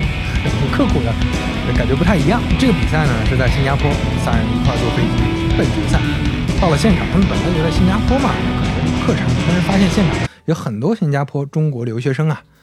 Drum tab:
HH |o-o-o-o-o-o-o-o-|o-o-o-o-o-o-o-o-|o-o-o-o-o-o-o-o-|o-o-o-o-o-o-o-o-|
SD |----o-------o---|----o-------o---|----o-------o---|----o-------o---|
BD |o--o----o--o----|o--o---o--o---o-|o--o----o--o----|o--o---o--o--o--|

HH |o-o-o-o-o-o-o-o-|----------------|
SD |----o-------o---|o-ooo-ooo-ooo-oo|
BD |o--o----o--o----|----------------|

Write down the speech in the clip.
很很刻苦的感觉不太一样。这个比赛呢是在新加坡，三人一块坐飞机直奔决赛。到了现场，他们本来觉得新加坡嘛，那可能是客场，但是发现现场有很多新加坡中国留学生啊，